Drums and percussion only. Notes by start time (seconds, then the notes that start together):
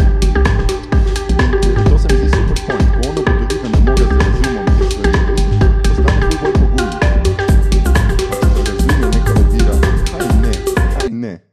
0.22 closed hi-hat, open hi-hat, low bongo
0.45 kick, cross-stick, snare, closed hi-hat, mid tom, open hi-hat
0.58 snare
0.69 snare, closed hi-hat, open hi-hat, low bongo
0.92 kick, open hi-hat
1.06 snare, low bongo
1.16 closed hi-hat, open hi-hat
1.29 open hi-hat
1.39 kick, cross-stick, snare, closed hi-hat
1.53 low bongo
1.62 closed hi-hat, open hi-hat
1.76 snare, mid tom
1.86 kick, closed hi-hat, low bongo
2.09 closed hi-hat, open hi-hat
2.33 kick, cross-stick, snare, closed hi-hat, mid tom, open hi-hat, low bongo
2.48 closed hi-hat
2.56 closed hi-hat, open hi-hat
2.70 snare, low bongo
2.80 kick, closed hi-hat
3.03 closed hi-hat, open hi-hat
3.17 open hi-hat, low bongo
3.27 kick, cross-stick
3.50 closed hi-hat, open hi-hat, low bongo
3.64 snare
3.74 kick, closed hi-hat
3.97 closed hi-hat, open hi-hat, low bongo
4.20 kick, cross-stick, snare, closed hi-hat, mid tom, open hi-hat
4.34 snare, low bongo
4.44 snare, closed hi-hat, open hi-hat
4.67 kick, open hi-hat
4.81 snare, low bongo
4.91 closed hi-hat, open hi-hat
5.04 open hi-hat
5.13 kick, cross-stick, snare, closed hi-hat, low bongo
5.37 closed hi-hat, open hi-hat
5.51 snare, mid tom
5.61 kick, closed hi-hat, low bongo
5.85 closed hi-hat, open hi-hat
5.98 low bongo
6.08 kick, cross-stick, snare, closed hi-hat, mid tom, open hi-hat
6.22 closed hi-hat
6.31 closed hi-hat, open hi-hat
6.45 snare, low bongo
6.55 kick, closed hi-hat
6.78 closed hi-hat, open hi-hat, low bongo
6.92 open hi-hat
7.02 kick, cross-stick, snare, closed hi-hat
7.25 closed hi-hat, open hi-hat, low bongo
7.39 snare
7.48 kick, closed hi-hat, shaker
7.62 shaker
7.72 closed hi-hat, open hi-hat, low bongo
7.85 shaker
7.95 kick, cross-stick, snare, closed hi-hat, mid tom, open hi-hat, shaker
8.08 snare, shaker
8.19 snare, closed hi-hat, open hi-hat, low bongo
8.32 cross-stick, shaker
8.42 kick, open hi-hat, shaker
8.55 snare, low bongo, shaker
8.66 closed hi-hat, open hi-hat
8.79 open hi-hat, shaker
8.89 kick, cross-stick, snare, closed hi-hat, shaker
9.02 low bongo, shaker
9.12 closed hi-hat, open hi-hat
9.26 mid tom, shaker
9.36 kick, closed hi-hat, low bongo, shaker
9.50 shaker
9.59 closed hi-hat, open hi-hat
9.72 shaker
9.83 kick, cross-stick, snare, closed hi-hat, mid tom, open hi-hat, low bongo, shaker
9.97 closed hi-hat, shaker
10.06 closed hi-hat, open hi-hat
10.20 snare, low bongo, shaker
10.30 kick, closed hi-hat, shaker
10.44 shaker
10.53 closed hi-hat, open hi-hat
10.67 open hi-hat, low bongo, shaker
10.76 kick, cross-stick, shaker
10.90 shaker
11.00 closed hi-hat, open hi-hat, low bongo